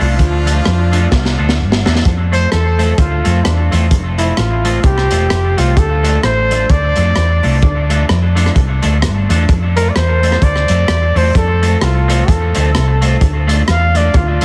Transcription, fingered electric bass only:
0, 0, Header, 1, 2, 480
1, 0, Start_track
1, 0, Key_signature, -1, "major"
1, 0, Tempo, 465116
1, 198, Time_signature, 4, 2, 24, 8
1, 14903, End_track
2, 0, Start_track
2, 0, Title_t, "Fingered electric bass"
2, 0, Program_c, 0, 33
2, 7, Note_on_c, 0, 36, 78
2, 173, Note_off_c, 0, 36, 0
2, 204, Note_on_c, 0, 38, 109
2, 609, Note_off_c, 0, 38, 0
2, 690, Note_on_c, 0, 41, 91
2, 1092, Note_off_c, 0, 41, 0
2, 1160, Note_on_c, 0, 36, 94
2, 1397, Note_off_c, 0, 36, 0
2, 1444, Note_on_c, 0, 38, 84
2, 1650, Note_on_c, 0, 31, 82
2, 1665, Note_off_c, 0, 38, 0
2, 1882, Note_off_c, 0, 31, 0
2, 1929, Note_on_c, 0, 40, 76
2, 2093, Note_off_c, 0, 40, 0
2, 2121, Note_on_c, 0, 41, 102
2, 2526, Note_off_c, 0, 41, 0
2, 2610, Note_on_c, 0, 40, 83
2, 3011, Note_off_c, 0, 40, 0
2, 3081, Note_on_c, 0, 38, 94
2, 3317, Note_off_c, 0, 38, 0
2, 3365, Note_on_c, 0, 41, 88
2, 3530, Note_off_c, 0, 41, 0
2, 3571, Note_on_c, 0, 40, 89
2, 3802, Note_off_c, 0, 40, 0
2, 3849, Note_on_c, 0, 40, 88
2, 4012, Note_off_c, 0, 40, 0
2, 4041, Note_on_c, 0, 29, 102
2, 4446, Note_off_c, 0, 29, 0
2, 4522, Note_on_c, 0, 33, 95
2, 4926, Note_off_c, 0, 33, 0
2, 4996, Note_on_c, 0, 36, 99
2, 5233, Note_off_c, 0, 36, 0
2, 5280, Note_on_c, 0, 28, 86
2, 5447, Note_off_c, 0, 28, 0
2, 5484, Note_on_c, 0, 29, 85
2, 5718, Note_off_c, 0, 29, 0
2, 5765, Note_on_c, 0, 36, 77
2, 5930, Note_off_c, 0, 36, 0
2, 5956, Note_on_c, 0, 38, 105
2, 6362, Note_off_c, 0, 38, 0
2, 6435, Note_on_c, 0, 33, 95
2, 6842, Note_off_c, 0, 33, 0
2, 6916, Note_on_c, 0, 38, 95
2, 7153, Note_off_c, 0, 38, 0
2, 7197, Note_on_c, 0, 41, 93
2, 7365, Note_off_c, 0, 41, 0
2, 7396, Note_on_c, 0, 40, 83
2, 7633, Note_off_c, 0, 40, 0
2, 7681, Note_on_c, 0, 36, 76
2, 7848, Note_off_c, 0, 36, 0
2, 7874, Note_on_c, 0, 38, 115
2, 8282, Note_off_c, 0, 38, 0
2, 8354, Note_on_c, 0, 41, 85
2, 8762, Note_off_c, 0, 41, 0
2, 8836, Note_on_c, 0, 36, 98
2, 9074, Note_off_c, 0, 36, 0
2, 9123, Note_on_c, 0, 38, 95
2, 9319, Note_on_c, 0, 31, 76
2, 9334, Note_off_c, 0, 38, 0
2, 9555, Note_off_c, 0, 31, 0
2, 9597, Note_on_c, 0, 40, 86
2, 9766, Note_off_c, 0, 40, 0
2, 9797, Note_on_c, 0, 41, 102
2, 10204, Note_off_c, 0, 41, 0
2, 10279, Note_on_c, 0, 40, 83
2, 10685, Note_off_c, 0, 40, 0
2, 10758, Note_on_c, 0, 38, 90
2, 10995, Note_off_c, 0, 38, 0
2, 11036, Note_on_c, 0, 41, 95
2, 11206, Note_off_c, 0, 41, 0
2, 11234, Note_on_c, 0, 40, 78
2, 11473, Note_off_c, 0, 40, 0
2, 11513, Note_on_c, 0, 40, 90
2, 11684, Note_off_c, 0, 40, 0
2, 11715, Note_on_c, 0, 41, 109
2, 12123, Note_off_c, 0, 41, 0
2, 12200, Note_on_c, 0, 36, 92
2, 12606, Note_off_c, 0, 36, 0
2, 12677, Note_on_c, 0, 40, 103
2, 12915, Note_off_c, 0, 40, 0
2, 12965, Note_on_c, 0, 38, 100
2, 13131, Note_off_c, 0, 38, 0
2, 13170, Note_on_c, 0, 36, 91
2, 13571, Note_off_c, 0, 36, 0
2, 13639, Note_on_c, 0, 38, 103
2, 14045, Note_off_c, 0, 38, 0
2, 14125, Note_on_c, 0, 40, 103
2, 14528, Note_off_c, 0, 40, 0
2, 14598, Note_on_c, 0, 38, 97
2, 14834, Note_off_c, 0, 38, 0
2, 14903, End_track
0, 0, End_of_file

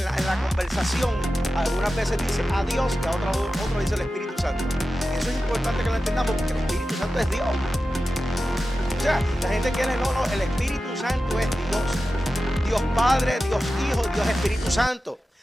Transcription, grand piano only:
0, 0, Header, 1, 2, 480
1, 0, Start_track
1, 0, Key_signature, -4, "minor"
1, 0, Tempo, 419580
1, 1176, Time_signature, 4, 2, 24, 8
1, 17010, End_track
2, 0, Start_track
2, 0, Title_t, "Grand piano"
2, 0, Program_c, 0, 0
2, 1176, Note_on_c, 0, 72, 99
2, 1177, Note_on_c, 0, 60, 75
2, 1808, Note_off_c, 0, 60, 0
2, 1808, Note_off_c, 0, 72, 0
2, 1896, Note_on_c, 0, 58, 78
2, 1896, Note_on_c, 0, 70, 94
2, 2528, Note_off_c, 0, 58, 0
2, 2528, Note_off_c, 0, 70, 0
2, 2615, Note_on_c, 0, 68, 80
2, 2616, Note_on_c, 0, 56, 71
2, 2941, Note_off_c, 0, 68, 0
2, 2942, Note_off_c, 0, 56, 0
2, 3095, Note_on_c, 0, 58, 77
2, 3095, Note_on_c, 0, 70, 93
2, 3727, Note_off_c, 0, 58, 0
2, 3727, Note_off_c, 0, 70, 0
2, 3816, Note_on_c, 0, 60, 76
2, 3816, Note_on_c, 0, 72, 96
2, 4448, Note_off_c, 0, 60, 0
2, 4448, Note_off_c, 0, 72, 0
2, 4535, Note_on_c, 0, 68, 83
2, 4536, Note_on_c, 0, 56, 74
2, 4861, Note_off_c, 0, 68, 0
2, 4862, Note_off_c, 0, 56, 0
2, 5016, Note_on_c, 0, 65, 77
2, 5017, Note_on_c, 0, 77, 97
2, 5647, Note_off_c, 0, 65, 0
2, 5648, Note_off_c, 0, 77, 0
2, 5737, Note_on_c, 0, 63, 77
2, 5737, Note_on_c, 0, 75, 93
2, 6368, Note_off_c, 0, 63, 0
2, 6368, Note_off_c, 0, 75, 0
2, 6456, Note_on_c, 0, 60, 75
2, 6456, Note_on_c, 0, 72, 85
2, 6782, Note_off_c, 0, 60, 0
2, 6782, Note_off_c, 0, 72, 0
2, 6937, Note_on_c, 0, 63, 77
2, 6937, Note_on_c, 0, 75, 87
2, 7568, Note_off_c, 0, 63, 0
2, 7568, Note_off_c, 0, 75, 0
2, 7657, Note_on_c, 0, 60, 76
2, 7657, Note_on_c, 0, 72, 94
2, 8288, Note_off_c, 0, 60, 0
2, 8288, Note_off_c, 0, 72, 0
2, 8374, Note_on_c, 0, 72, 82
2, 8375, Note_on_c, 0, 60, 69
2, 8701, Note_off_c, 0, 60, 0
2, 8701, Note_off_c, 0, 72, 0
2, 8854, Note_on_c, 0, 60, 71
2, 8855, Note_on_c, 0, 72, 95
2, 9487, Note_off_c, 0, 60, 0
2, 9487, Note_off_c, 0, 72, 0
2, 9576, Note_on_c, 0, 58, 80
2, 9576, Note_on_c, 0, 70, 97
2, 10207, Note_off_c, 0, 58, 0
2, 10207, Note_off_c, 0, 70, 0
2, 10297, Note_on_c, 0, 56, 70
2, 10297, Note_on_c, 0, 68, 87
2, 10622, Note_off_c, 0, 56, 0
2, 10622, Note_off_c, 0, 68, 0
2, 10776, Note_on_c, 0, 58, 73
2, 10776, Note_on_c, 0, 70, 91
2, 11408, Note_off_c, 0, 58, 0
2, 11408, Note_off_c, 0, 70, 0
2, 11497, Note_on_c, 0, 60, 80
2, 11497, Note_on_c, 0, 72, 98
2, 12128, Note_off_c, 0, 60, 0
2, 12128, Note_off_c, 0, 72, 0
2, 12216, Note_on_c, 0, 56, 73
2, 12216, Note_on_c, 0, 68, 87
2, 12542, Note_off_c, 0, 56, 0
2, 12542, Note_off_c, 0, 68, 0
2, 12697, Note_on_c, 0, 60, 75
2, 12697, Note_on_c, 0, 72, 97
2, 13328, Note_off_c, 0, 60, 0
2, 13328, Note_off_c, 0, 72, 0
2, 13417, Note_on_c, 0, 58, 79
2, 13417, Note_on_c, 0, 70, 95
2, 14048, Note_off_c, 0, 58, 0
2, 14048, Note_off_c, 0, 70, 0
2, 14136, Note_on_c, 0, 56, 72
2, 14137, Note_on_c, 0, 68, 88
2, 14462, Note_off_c, 0, 56, 0
2, 14462, Note_off_c, 0, 68, 0
2, 14617, Note_on_c, 0, 58, 77
2, 14617, Note_on_c, 0, 70, 93
2, 15248, Note_off_c, 0, 58, 0
2, 15248, Note_off_c, 0, 70, 0
2, 15337, Note_on_c, 0, 67, 95
2, 15338, Note_on_c, 0, 55, 77
2, 15968, Note_off_c, 0, 67, 0
2, 15969, Note_off_c, 0, 55, 0
2, 16055, Note_on_c, 0, 53, 75
2, 16056, Note_on_c, 0, 65, 87
2, 16381, Note_off_c, 0, 53, 0
2, 16382, Note_off_c, 0, 65, 0
2, 17010, End_track
0, 0, End_of_file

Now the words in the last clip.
la, conversación algunas veces dice a Dios y a otro, otro dice el Espíritu Santo. Y eso es importante que lo entendamos porque el Espíritu Santo es Dios. O sea, la gente quiere, no, no, el Espíritu Santo es Dios. Dios Padre, Dios Hijo, Dios Espíritu Santo.